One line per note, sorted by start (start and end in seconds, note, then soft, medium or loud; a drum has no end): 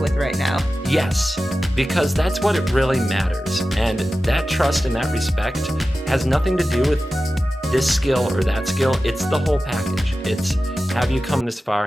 0.00 0.13 F#2 medium
0.00 0.33 A#3 loud
0.00 0.33 C#4 medium
0.00 0.33 F#4 medium
0.00 0.33 A#4 medium
0.00 0.33 C#5 loud
0.07 0.26 C#5 loud
0.07 kick loud
0.07 closed hi-hat medium
0.07 shaker medium
0.20 shaker medium
0.33 0.70 F#2 medium
0.33 open hi-hat medium
0.33 shaker medium
0.47 1.09 A#3 medium
0.47 1.09 C#4 medium
0.47 1.09 F#4 medium
0.47 1.09 A#4 medium
0.47 0.56 C#5 medium
0.47 1.09 C#5 medium
0.47 clap medium
0.47 shaker medium
0.59 0.79 C#5 medium
0.59 kick loud
0.59 snare loud
0.59 clap loud
0.59 closed hi-hat medium
0.59 shaker medium
0.73 shaker medium
0.85 1.22 F#2 medium
0.85 0.96 F#5 medium
0.85 open hi-hat medium
0.85 shaker soft
0.99 shaker medium
1.11 1.31 D#5 medium
1.11 kick loud
1.11 closed hi-hat medium
1.11 shaker medium
1.25 shaker medium
1.37 1.47 F#2 loud
1.37 1.64 A#3 medium
1.37 1.64 C#4 medium
1.37 1.64 F#4 medium
1.37 1.64 A#4 medium
1.37 1.48 C#5 medium
1.37 1.64 C#5 medium
1.37 open hi-hat medium
1.37 shaker medium
1.51 1.78 F#2 loud
1.51 shaker medium
1.64 kick loud
1.64 snare loud
1.64 clap loud
1.64 closed hi-hat medium
1.64 shaker medium
1.77 2.04 A#3 medium
1.77 2.04 C#4 medium
1.77 2.04 F#4 medium
1.77 2.04 A#4 medium
1.77 2.04 C#5 loud
1.77 shaker medium
1.89 1.99 F#2 loud
1.89 open hi-hat medium
1.89 shaker medium
2.03 2.22 F#2 medium
2.03 shaker medium
2.15 2.42 A#3 medium
2.15 2.42 C#4 medium
2.15 2.42 F#4 medium
2.15 2.43 A#4 medium
2.15 2.35 D#5 loud
2.15 2.43 D#5 medium
2.15 kick loud
2.15 closed hi-hat medium
2.15 shaker medium
2.29 shaker medium
2.42 2.78 F#2 loud
2.42 open hi-hat medium
2.42 shaker medium
2.55 3.17 A#3 medium
2.55 3.17 C#4 medium
2.55 3.17 F#4 medium
2.55 3.17 A#4 medium
2.55 3.18 C#5 medium
2.55 2.65 D#5 medium
2.55 clap medium
2.55 shaker medium
2.68 2.87 D#5 medium
2.68 kick loud
2.68 snare loud
2.68 clap loud
2.68 closed hi-hat medium
2.68 shaker medium
2.82 shaker medium
2.94 3.30 F#2 medium
2.94 3.04 F#5 medium
2.94 open hi-hat medium
2.94 shaker soft
3.08 shaker medium
3.20 3.40 D#5 medium
3.20 kick loud
3.20 closed hi-hat medium
3.20 shaker medium
3.34 shaker soft
3.46 3.56 F#2 medium
3.46 3.73 A#3 medium
3.46 3.73 C#4 medium
3.46 3.73 F#4 medium
3.46 3.73 A#4 medium
3.46 3.56 C#5 medium
3.46 3.73 C#5 medium
3.46 open hi-hat medium
3.46 shaker medium
3.60 3.87 F#2 loud
3.60 shaker medium
3.72 kick loud
3.72 snare loud
3.72 clap loud
3.72 closed hi-hat medium
3.72 shaker medium
3.86 4.13 A#3 medium
3.86 4.13 C#4 medium
3.86 4.13 F#4 medium
3.86 4.13 A#4 medium
3.86 4.13 C#5 loud
3.86 shaker medium
3.98 4.08 F#2 loud
3.98 open hi-hat medium
3.98 shaker medium
4.12 4.30 F#2 medium
4.12 shaker medium
4.24 4.51 C#4 medium
4.24 4.51 D#4 medium
4.24 4.51 F#4 medium
4.24 4.51 A#4 medium
4.24 4.51 C#5 medium
4.24 4.44 D#5 loud
4.24 kick loud
4.24 closed hi-hat medium
4.24 shaker medium
4.38 shaker medium
4.50 4.87 D#2 loud
4.50 open hi-hat medium
4.50 shaker medium
4.64 5.26 C#4 medium
4.64 5.26 D#4 medium
4.64 5.26 F#4 medium
4.64 5.26 A#4 medium
4.64 5.26 C#5 medium
4.64 4.73 D#5 medium
4.64 clap medium
4.64 shaker medium
4.76 4.96 D#5 medium
4.76 kick loud
4.76 snare medium
4.76 clap loud
4.76 closed hi-hat medium
4.76 shaker medium
4.90 shaker medium
5.03 5.39 D#2 medium
5.03 5.13 F#5 medium
5.03 open hi-hat medium
5.03 shaker medium
5.17 shaker medium
5.29 5.48 D#5 medium
5.29 kick loud
5.29 closed hi-hat medium
5.29 shaker medium
5.42 shaker soft
5.54 5.64 D#2 loud
5.54 5.81 C#4 medium
5.54 5.82 D#4 medium
5.54 5.82 F#4 medium
5.54 5.82 A#4 medium
5.54 5.82 C5 medium
5.54 5.65 C#5 medium
5.54 open hi-hat medium
5.54 shaker medium
5.69 5.96 D#2 loud
5.69 shaker medium
5.81 kick loud
5.81 snare loud
5.81 clap loud
5.81 closed hi-hat medium
5.81 shaker medium
5.94 6.21 C#4 medium
5.94 6.21 D#4 medium
5.94 6.21 F#4 medium
5.94 6.22 A#4 medium
5.94 6.22 D#5 loud
5.94 shaker medium
6.07 6.17 D#2 loud
6.07 open hi-hat medium
6.07 shaker medium
6.21 6.39 D#2 medium
6.21 shaker medium
6.33 6.60 C#4 medium
6.33 6.60 D#4 medium
6.33 6.60 F#4 medium
6.33 6.60 A#4 medium
6.33 6.60 C5 medium
6.33 6.52 D#5 loud
6.33 kick loud
6.33 closed hi-hat medium
6.33 shaker medium
6.47 shaker medium
6.59 6.96 D#2 medium
6.59 open hi-hat medium
6.59 shaker medium
6.73 7.35 C#4 medium
6.73 7.35 D#4 medium
6.73 7.35 F#4 medium
6.73 7.35 A#4 medium
6.73 7.35 C#5 medium
6.73 6.82 D#5 medium
6.73 clap medium
6.73 shaker medium
6.85 kick loud
6.85 snare loud
6.85 clap loud
6.85 closed hi-hat medium
6.85 shaker medium
6.99 shaker medium
7.11 7.48 D#2 medium
7.11 7.22 F#5 medium
7.11 open hi-hat medium
7.11 shaker soft
7.25 shaker medium
7.37 7.57 D#5 loud
7.37 kick loud
7.37 closed hi-hat medium
7.37 shaker medium
7.51 shaker soft
7.63 7.73 D#2 medium
7.63 7.90 C#4 medium
7.63 7.90 D#4 medium
7.63 7.90 F#4 medium
7.63 7.90 A#4 medium
7.63 7.74 C#5 medium
7.63 7.90 C#5 medium
7.63 open hi-hat medium
7.63 shaker medium
7.77 8.04 D#2 loud
7.77 shaker medium
7.89 kick loud
7.89 snare loud
7.89 clap loud
7.89 closed hi-hat medium
7.89 shaker medium
8.03 8.14 C#4 medium
8.03 8.16 D#4 medium
8.03 8.15 F#4 medium
8.03 8.15 A#4 medium
8.03 8.15 C#5 loud
8.03 shaker medium
8.15 8.25 F#2 loud
8.15 8.68 A#3 loud
8.15 8.68 C#4 medium
8.15 8.68 F#4 medium
8.15 8.68 A#4 medium
8.15 8.68 C#5 loud
8.15 open hi-hat medium
8.15 shaker medium
8.29 8.48 F#2 medium
8.29 shaker medium
8.42 8.61 C#5 loud
8.42 kick loud
8.42 closed hi-hat medium
8.42 shaker medium
8.55 shaker medium
8.68 9.04 F#2 loud
8.68 open hi-hat loud
8.68 shaker medium
8.81 9.44 A#3 medium
8.81 9.44 C#4 medium
8.81 9.44 F#4 medium
8.81 9.44 A#4 medium
8.81 8.91 C#5 medium
8.81 9.44 C#5 medium
8.81 clap medium
8.81 shaker medium
8.94 9.14 C#5 medium
8.94 kick loud
8.94 snare loud
8.94 clap loud
8.94 closed hi-hat medium
8.94 shaker medium
9.08 shaker medium
9.20 9.57 F#2 loud
9.20 9.31 F#5 medium
9.20 open hi-hat medium
9.20 shaker soft
9.34 shaker medium
9.46 9.66 D#5 medium
9.46 kick loud
9.46 closed hi-hat medium
9.46 shaker medium
9.60 shaker medium
9.72 9.82 F#2 loud
9.72 9.99 A#3 medium
9.72 9.99 C#4 medium
9.72 9.99 F#4 medium
9.72 9.99 A#4 medium
9.72 9.83 C#5 medium
9.72 9.99 C#5 medium
9.72 open hi-hat medium
9.72 shaker medium
9.86 10.13 F#2 loud
9.86 shaker medium
9.98 kick loud
9.98 snare loud
9.98 clap loud
9.98 closed hi-hat medium
9.98 shaker medium
10.12 10.39 A#3 medium
10.12 10.39 C#4 medium
10.12 10.39 F#4 medium
10.12 10.39 A#4 medium
10.12 10.39 C#5 loud
10.12 shaker medium
10.24 10.34 F#2 medium
10.24 open hi-hat medium
10.24 shaker medium
10.38 10.57 F#2 medium
10.38 shaker medium
10.50 10.77 A#3 medium
10.50 10.77 C#4 medium
10.50 10.77 F#4 medium
10.50 10.77 A#4 medium
10.50 10.77 D#5 medium
10.50 10.70 D#5 loud
10.50 kick loud
10.50 closed hi-hat medium
10.50 shaker medium
10.64 shaker medium
10.77 11.13 F#2 loud
10.77 open hi-hat medium
10.77 shaker medium
10.90 11.41 A#3 medium
10.90 11.41 C#4 medium
10.90 11.41 F#4 medium
10.90 11.41 A#4 medium
10.90 11.00 C#5 medium
10.90 11.41 C#5 medium
10.90 clap medium
10.90 shaker medium
11.02 11.22 A#4 medium
11.02 kick loud
11.02 snare loud
11.02 clap loud
11.02 closed hi-hat medium
11.02 shaker medium
11.16 shaker medium
11.29 11.41 F#2 loud
11.29 11.39 A#4 medium
11.29 open hi-hat medium
11.29 shaker soft